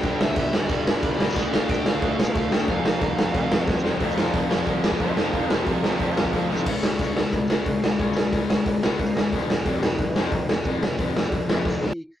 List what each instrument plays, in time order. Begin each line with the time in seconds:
Already playing: lead electric guitar G5
0.03 picked electric bass G1, overdriven electric guitar G2 D3 G3, kick, crash
0.21 picked electric bass D2, lead electric guitar E5, snare
0.36 picked electric bass G1, kick, crash
0.53 picked electric bass G1, lead electric guitar D5, snare
0.69 picked electric bass G1, overdriven electric guitar G2 D3 G3, kick, crash
0.87 picked electric bass G1, snare
1.03 picked electric bass G1, lead electric guitar D5, kick, crash
1.19 picked electric bass G1, overdriven electric guitar G2 D3 G3, lead electric guitar D5, snare
1.35 picked electric bass D2, overdriven electric guitar D3 A3 D4, kick, crash
1.52 lead electric guitar F5, snare
1.69 picked electric bass C3, lead electric guitar G5, kick, crash
1.86 picked electric bass D2, lead electric guitar F5, snare
2.02 picked electric bass D2, overdriven electric guitar D3 A3 D4, kick, crash
2.19 picked electric bass D2, snare
2.35 picked electric bass D2, lead electric guitar F5, kick, crash
2.51 overdriven electric guitar D3 A3 D4, lead electric guitar G5, snare
2.67 picked electric bass F1, overdriven electric guitar F2 C3 F3, lead electric guitar F5, kick, crash
2.85 picked electric bass C2, snare
3.01 picked electric bass F1, kick, crash
3.17 picked electric bass F1, snare
3.33 picked electric bass F1, overdriven electric guitar F2 C3 F3, kick, crash
3.51 picked electric bass F1, snare
3.68 picked electric bass F1, kick, snare
3.84 picked electric bass F1, overdriven electric guitar F2 C3 F3, snare
4.00 picked electric bass F1, overdriven electric guitar F2 C3 F3, kick, open hi-hat
4.16 picked electric bass F1, overdriven electric guitar F2 C3 F3, snare
4.34 picked electric bass F1, overdriven electric guitar F2 C3 F3, kick, open hi-hat
4.51 picked electric bass F1, overdriven electric guitar F2 C3 F3, snare
4.66 picked electric bass D2, overdriven electric guitar F2 C3 F3, kick, open hi-hat
4.84 overdriven electric guitar F2 C3 F3, snare
4.92 kick
5.00 picked electric bass F1, overdriven electric guitar F2 C3 F3, kick, open hi-hat
5.17 picked electric bass F1, overdriven electric guitar F2 C3 F3, snare
5.33 picked electric bass F1, overdriven electric guitar F2 C3 F3, kick, open hi-hat
5.50 picked electric bass F1, overdriven electric guitar F2 C3 F3, snare
5.66 picked electric bass C2, overdriven electric guitar F2 C3 F3, kick, open hi-hat
5.84 overdriven electric guitar F2 C3 F3, snare
6.00 picked electric bass F1, overdriven electric guitar F2 C3 F3, kick, open hi-hat
6.17 picked electric bass F1, overdriven electric guitar F2 C3 F3, snare
6.25 kick
6.33 picked electric bass F1, overdriven electric guitar F2 C3 F3, kick, open hi-hat
6.50 picked electric bass C2, overdriven electric guitar F2 C3 F3, snare
6.66 picked electric bass C#2, overdriven electric guitar C#3 G#3 C#4, kick, crash
6.83 picked electric bass C#2, overdriven electric guitar C#3 G#3, snare
6.99 picked electric bass C#2, overdriven electric guitar C#3 G#3 C#4, kick, open hi-hat
7.17 picked electric bass C#2, overdriven electric guitar C#3 G#3, snare
7.33 picked electric bass C#2, overdriven electric guitar C#3 G#3, kick, open hi-hat
7.50 picked electric bass C#2, overdriven electric guitar C#3 G#3 C#4, snare
7.66 picked electric bass C#3, overdriven electric guitar C#3 G#3, kick, open hi-hat
7.84 picked electric bass C#2, overdriven electric guitar C#3 G#3, snare
7.99 picked electric bass C#2, overdriven electric guitar C#3 G#3 C#4, kick, open hi-hat
8.16 picked electric bass C#2, overdriven electric guitar C#3 G#3, snare
8.33 picked electric bass C#2, overdriven electric guitar C#3 G#3 C#4, kick, open hi-hat
8.50 picked electric bass C#2, overdriven electric guitar C#3 G#3, snare
8.66 picked electric bass C#2, overdriven electric guitar C#3 G#3, kick, open hi-hat
8.83 picked electric bass C#2, overdriven electric guitar C#3 G#3 C#4, snare
8.99 picked electric bass C#3, overdriven electric guitar C#3 G#3, kick, open hi-hat
9.16 picked electric bass E2, overdriven electric guitar C#3 G#3, snare
9.33 picked electric bass F1, overdriven electric guitar F2 C3 F3, kick, open hi-hat
9.50 picked electric bass F1, overdriven electric guitar F2 C3, snare
9.66 picked electric bass F1, overdriven electric guitar F2 C3 F3, kick, open hi-hat
9.82 picked electric bass F1, overdriven electric guitar F2 C3, snare
9.99 picked electric bass F1, overdriven electric guitar F2 C3, kick, open hi-hat
10.16 picked electric bass F1, overdriven electric guitar F2 C3 F3, snare
10.32 picked electric bass F2, overdriven electric guitar F2 C3, kick, open hi-hat
10.49 picked electric bass F1, overdriven electric guitar F2 C3, snare
10.65 picked electric bass F1, overdriven electric guitar F2 C3 F3, kick, open hi-hat
10.82 picked electric bass F1, overdriven electric guitar F2 C3, snare
10.99 picked electric bass F1, overdriven electric guitar F2 C3 F3, kick, open hi-hat
11.17 picked electric bass F1, overdriven electric guitar F2 C3, snare
11.32 picked electric bass F1, overdriven electric guitar F2 C3, kick, open hi-hat
11.48 picked electric bass F1, overdriven electric guitar F2 C3 F3, snare
11.65 picked electric bass F2, overdriven electric guitar F2 C3, kick, snare
11.82 picked electric bass D2, overdriven electric guitar F2 C3, snare